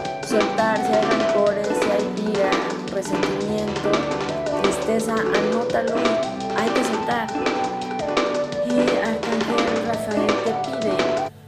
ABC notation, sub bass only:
X:1
M:4/4
L:1/16
Q:1/4=170
K:Em
V:1 name="Sub bass" clef=bass
z2 A,,,4 C,,4 z4 A,,,2 | G,,,6 B,,,4 D,,,4 z2 | z2 C,,4 E,,4 G,,,4 C,,2 | E,,,6 G,,,4 B,,,4 z2 |
z2 A,,,4 C,,4 z4 A,,,2 | G,,,6 B,,,4 D,,,4 z2 | z2 C,,4 E,,2 G,,,3 C,,4- C,, | E,,,6 G,,,4 B,,,4 z2 |]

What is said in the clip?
soltar si hay rencores, si hay ira, resentimiento, tristeza, anótalo y hay que soltar. Y Arcángel Rafael te pide